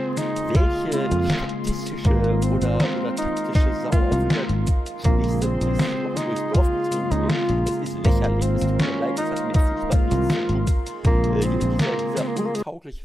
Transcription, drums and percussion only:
0.17 snare, closed hi-hat, cabasa
0.36 closed hi-hat, cabasa
0.55 kick, closed hi-hat, cabasa
0.92 closed hi-hat, cabasa
1.12 closed hi-hat, cabasa
1.30 snare, closed hi-hat, cabasa
1.49 closed hi-hat
1.67 closed hi-hat, cabasa
1.86 closed hi-hat, cabasa
2.05 kick, closed hi-hat, cabasa
2.24 closed hi-hat
2.42 closed hi-hat, cabasa
2.62 closed hi-hat, cabasa
2.80 snare, closed hi-hat, cabasa
3.17 closed hi-hat, cabasa
3.37 closed hi-hat, cabasa
3.55 kick, closed hi-hat, cabasa
3.92 kick, closed hi-hat, cabasa
4.12 closed hi-hat, cabasa
4.30 snare, closed hi-hat, cabasa
4.49 closed hi-hat
4.67 kick, closed hi-hat, cabasa
4.86 closed hi-hat, cabasa
5.04 kick, closed hi-hat, cabasa
5.24 closed hi-hat
5.42 closed hi-hat, cabasa
5.61 closed hi-hat, cabasa
5.79 snare, closed hi-hat, cabasa
6.17 snare, closed hi-hat, cabasa
6.36 closed hi-hat, cabasa
6.55 kick, closed hi-hat, cabasa
6.92 closed hi-hat, cabasa
7.12 closed hi-hat, cabasa
7.30 snare, closed hi-hat, cabasa
7.49 closed hi-hat
7.67 closed hi-hat, cabasa
7.86 closed hi-hat, cabasa
8.05 kick, closed hi-hat, cabasa
8.24 closed hi-hat
8.42 closed hi-hat, cabasa
8.61 closed hi-hat, cabasa
8.79 snare, closed hi-hat, cabasa
9.17 closed hi-hat, cabasa
9.36 closed hi-hat, cabasa
9.54 kick, closed hi-hat, cabasa
9.92 kick, closed hi-hat, cabasa
10.11 closed hi-hat, cabasa
10.30 snare, closed hi-hat, cabasa
10.49 closed hi-hat
10.67 kick, closed hi-hat, cabasa
10.87 closed hi-hat, cabasa
11.05 kick, closed hi-hat, cabasa
11.24 closed hi-hat
11.42 closed hi-hat, cabasa
11.61 closed hi-hat, cabasa
11.79 snare, closed hi-hat, cabasa
11.99 closed hi-hat
12.17 snare, closed hi-hat, cabasa
12.37 closed hi-hat, cabasa
12.55 closed hi-hat, cabasa

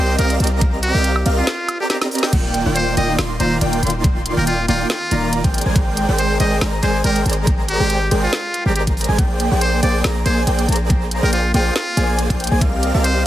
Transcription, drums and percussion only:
0.19 closed hi-hat
0.30 closed hi-hat
0.40 closed hi-hat
0.44 closed hi-hat
0.47 closed hi-hat
0.61 kick, closed hi-hat
0.83 closed hi-hat
1.04 closed hi-hat
1.16 high woodblock
1.26 closed hi-hat
1.47 snare, closed hi-hat
1.69 closed hi-hat, high woodblock
1.90 snare, closed hi-hat
2.02 snare, closed hi-hat, high woodblock
2.11 closed hi-hat, open hi-hat
2.18 closed hi-hat
2.23 snare
2.33 kick, closed hi-hat, crash
2.54 closed hi-hat
2.76 closed hi-hat
2.97 closed hi-hat
3.19 snare, closed hi-hat
3.40 closed hi-hat
3.61 closed hi-hat
3.73 closed hi-hat
3.83 closed hi-hat
3.87 closed hi-hat
3.90 closed hi-hat
4.04 kick, closed hi-hat
4.26 closed hi-hat
4.47 closed hi-hat
4.68 closed hi-hat
4.90 snare, closed hi-hat
5.11 closed hi-hat
5.33 closed hi-hat
5.44 kick, closed hi-hat
5.54 closed hi-hat
5.58 closed hi-hat
5.61 closed hi-hat
5.76 kick, closed hi-hat
5.97 closed hi-hat
6.18 closed hi-hat
6.40 closed hi-hat
6.61 snare, closed hi-hat
6.83 closed hi-hat
7.04 closed hi-hat
7.16 closed hi-hat
7.26 closed hi-hat
7.30 closed hi-hat
7.33 closed hi-hat
7.47 kick, closed hi-hat
7.68 closed hi-hat
7.90 closed hi-hat
8.11 closed hi-hat
8.33 snare, closed hi-hat
8.54 closed hi-hat
8.76 closed hi-hat
8.87 kick, closed hi-hat
8.97 closed hi-hat, open hi-hat
9.04 closed hi-hat
9.19 kick, closed hi-hat
9.40 closed hi-hat
9.61 closed hi-hat
9.83 closed hi-hat
10.04 snare, closed hi-hat
10.26 closed hi-hat
10.47 closed hi-hat
10.59 closed hi-hat
10.69 closed hi-hat
10.72 closed hi-hat
10.76 closed hi-hat
10.90 kick, closed hi-hat
11.11 closed hi-hat
11.33 closed hi-hat
11.54 closed hi-hat
11.76 snare, closed hi-hat
11.97 closed hi-hat
12.19 closed hi-hat
12.30 kick, closed hi-hat
12.40 closed hi-hat
12.44 closed hi-hat
12.47 closed hi-hat
12.61 kick, closed hi-hat
12.83 closed hi-hat
13.04 closed hi-hat

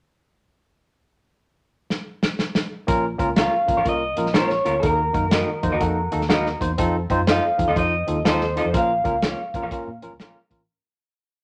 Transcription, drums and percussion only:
1.90 snare
2.23 snare
2.39 snare
2.55 snare
2.88 kick, closed hi-hat
3.19 kick, closed hi-hat
3.36 snare, closed hi-hat
3.68 kick, closed hi-hat
3.86 kick, closed hi-hat
4.17 closed hi-hat
4.26 snare
4.34 snare, closed hi-hat
4.50 snare
4.66 closed hi-hat
4.83 kick, closed hi-hat
5.14 kick, closed hi-hat
5.31 snare, closed hi-hat
5.63 kick, closed hi-hat
5.81 kick, closed hi-hat
6.12 closed hi-hat
6.21 snare
6.30 snare, closed hi-hat
6.46 snare
6.61 kick, closed hi-hat
6.78 kick, closed hi-hat
7.10 kick, closed hi-hat
7.27 snare, closed hi-hat
7.59 kick, closed hi-hat
7.76 kick, closed hi-hat
8.08 closed hi-hat
8.25 snare, closed hi-hat
8.41 snare
8.57 closed hi-hat
8.74 kick, closed hi-hat
9.05 kick, closed hi-hat
9.22 snare, closed hi-hat
9.54 kick, closed hi-hat
9.71 kick, closed hi-hat
10.02 closed hi-hat
10.20 snare, closed hi-hat
10.51 kick, closed hi-hat

